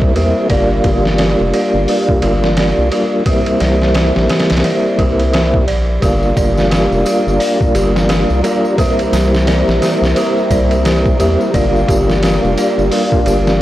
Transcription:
Already playing: analog synth bass C2, tonewheel organ G3 A#3 C4 E4, synth bell G4 D5
0.02 kick
0.15 analog synth bass E2, tonewheel organ G3 A#3 C4 E4, synth bell G4, ride
0.48 analog synth bass G1, tonewheel organ G3 A#3 D4, synth bell D5, kick, ride
0.53 tonewheel organ F4
0.84 analog synth bass G1, synth bell G4, kick, ride
1.05 snare
1.18 synth bell G4, snare, ride
1.40 analog synth bass F1
1.54 synth bell D5, ride
1.74 analog synth bass G1
1.88 synth bell G4, open hi-hat
2.09 kick
2.22 analog synth bass G1, synth bell G4, ride
2.44 snare
2.57 synth bell D5, snare, ride
2.78 analog synth bass C2
2.91 tonewheel organ G3 A#3 D4 F4, synth bell G4, ride
3.25 tonewheel organ G3 A#3 C4 E4, synth bell G4, kick, ride
3.46 ride
3.60 analog synth bass C2, synth bell D5, snare, ride
3.82 snare
3.94 synth bell G4, snare, ride
4.16 analog synth bass A#1, snare
4.29 synth bell G4, snare, ride
4.39 snare, ride
4.50 analog synth bass C2, snare, ride
4.57 snare, ride
4.64 synth bell D5, ride
4.98 analog synth bass C2, synth bell G4, kick, ride
5.19 ride
5.33 synth bell G4, snare, ride
5.54 kick
5.68 analog synth bass A#1, synth bell D5, ride
6.00 analog synth bass G1, tonewheel organ G3 A#3 D4, synth bell G4, string machine F5 A#5, kick, ride, tambourine
6.04 tonewheel organ F4, string machine G4 D5
6.23 tambourine
6.37 analog synth bass G1, synth bell D5, kick, ride, tambourine
6.57 snare, tambourine
6.71 synth bell G4, snare, ride, tambourine
6.92 analog synth bass F1, tambourine
7.05 synth bell G4, ride, tambourine
7.27 analog synth bass G1, tambourine
7.40 synth bell D5, open hi-hat, tambourine
7.61 kick, tambourine
7.75 analog synth bass G1, synth bell G4, ride, tambourine
7.96 snare, tambourine
8.09 synth bell G4, snare, ride, tambourine
8.30 analog synth bass C2, tambourine
8.43 tonewheel organ G3 A#3 D4 F4, synth bell D5, ride, tambourine
8.65 tambourine
8.76 tonewheel organ G3 A#3 C4, string machine G4 C5 E5, synth bell G4, kick, ride, tambourine
8.80 tonewheel organ E4
8.99 ride, tambourine
9.13 analog synth bass C2, synth bell G4, snare, ride, tambourine
9.34 snare, tambourine
9.47 synth bell D5, snare, ride, tambourine
9.68 analog synth bass A#1, snare, tambourine
9.82 synth bell G4, snare, ride, tambourine
10.02 analog synth bass C2, snare, tambourine
10.16 synth bell G4, ride, tambourine
10.38 tambourine
10.50 analog synth bass C2, synth bell D5, kick, ride, tambourine
10.71 ride, tambourine
10.85 synth bell G4, snare, ride, tambourine
11.06 kick, tambourine
11.19 analog synth bass E2, tonewheel organ G3 A#3 C4 E4, synth bell G4, ride, tambourine
11.41 tambourine
11.52 analog synth bass G1, tonewheel organ G3 A#3 D4, synth bell D5, string machine D5 F5, kick, ride, tambourine
11.56 tonewheel organ F4
11.76 tambourine
11.88 analog synth bass G1, synth bell G4, kick, ride, tambourine
12.10 snare, tambourine
12.23 synth bell G4, snare, ride, tambourine
12.44 analog synth bass F1, tambourine
12.57 synth bell D5, ride, tambourine
12.78 analog synth bass G1, tambourine
12.91 synth bell G4, open hi-hat, tambourine
13.12 kick, tambourine
13.26 analog synth bass G1, synth bell G4, ride, tambourine
13.47 snare, tambourine

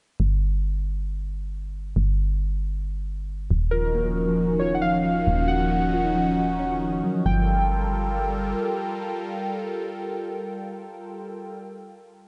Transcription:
0.20 fm bass G1
1.96 fm bass G1
3.51 fm bass D#1
3.71 analog synth pad D#3 C#4 D#4 F#4, synth pluck F3, synth keys A#4
3.95 synth pluck A#3
4.06 synth pluck F3
4.17 synth pluck F3
4.28 synth pluck F3
4.39 synth pluck A#3
4.59 synth pluck F4, synth keys C#5
4.72 synth pluck D#4, synth keys F#5
4.82 synth pluck F3, synth keys F5
4.94 synth pluck F3
5.05 synth pluck F3
5.27 fm bass D#1, synth pluck A#3
5.38 synth pluck F3
5.48 synth pluck F3, synth keys F#5
5.60 synth pluck F3
5.71 synth pluck A#3
5.93 synth pluck F4
6.04 synth pluck D#4
6.15 synth pluck F3
6.26 synth pluck F3
6.38 synth pluck F3
6.59 synth pluck C#4
6.70 synth pluck F3
6.82 synth pluck F3
6.93 synth pluck C#4
7.04 synth pluck F#3
7.15 synth pluck F3
7.26 fm bass G1, synth pluck F3, analog synth pad G3 F4 A4 A#4, synth keys G5

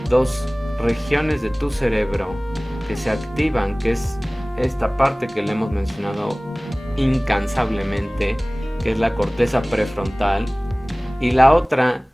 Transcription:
0.02 808-style bass G#1, tine electric piano D#3 A#3, kick, closed hi-hat
0.06 tine electric piano C4 G#4, muted trumpet D5
0.47 closed hi-hat
0.89 snare, closed hi-hat
1.14 snare
1.31 808-style bass G#1, muted trumpet C5, kick, closed hi-hat
1.54 closed hi-hat
1.67 muted trumpet C5
1.72 808-style bass D#1, muted trumpet A#4, closed hi-hat
2.12 808-style bass G#1, tine electric piano D#3 A#3 C4 A#4, kick, closed hi-hat
2.54 tine electric piano D#3 A#3 C4 G#4, snare, closed hi-hat
2.81 snare
2.97 muted trumpet F4, open hi-hat
3.21 closed hi-hat
3.36 808-style bass G1, tine electric piano D3 G3, muted trumpet G4, kick, closed hi-hat
3.40 tine electric piano A#3 F4
3.80 muted trumpet G4, closed hi-hat
4.04 kick
4.22 muted trumpet F4, snare, closed hi-hat
4.64 808-style bass G1, kick, closed hi-hat
5.05 closed hi-hat
5.29 closed hi-hat
5.45 tine electric piano D3 G3 A#3 F4, closed hi-hat
5.71 808-style bass C2
5.88 snare, closed hi-hat
6.14 snare
6.29 tine electric piano D3 G3 A#3 F4, muted trumpet A#4, closed hi-hat
6.56 snare
6.68 tine electric piano D#3 A#3
6.72 808-style bass G#1, clean electric guitar A#3, tine electric piano C4 G#4, muted trumpet D5, kick, closed hi-hat
6.96 clean electric guitar D#4
7.14 closed hi-hat
7.55 snare, closed hi-hat
7.81 snare
7.97 808-style bass G#1, clean electric guitar D#4, muted trumpet C5, kick, closed hi-hat
8.21 closed hi-hat
8.39 808-style bass D#1, clean electric guitar A#3, muted trumpet A#4, closed hi-hat
8.62 clean electric guitar D#4
8.79 808-style bass G#1, tine electric piano D#3 A#3 C4 A#4, kick, closed hi-hat
9.20 tine electric piano D#3 A#3 C4 G#4, snare, closed hi-hat
9.47 snare
9.64 clean electric guitar D#4, muted trumpet F4, open hi-hat
9.87 closed hi-hat
10.02 808-style bass G1, tine electric piano D3 G3, clean electric guitar A#3, kick, closed hi-hat
10.07 tine electric piano A#3 F4, muted trumpet G4
10.29 clean electric guitar F4
10.47 muted trumpet G4, closed hi-hat
10.71 kick
10.89 muted trumpet F4, snare, closed hi-hat
11.30 808-style bass G1, clean electric guitar F4, kick, closed hi-hat

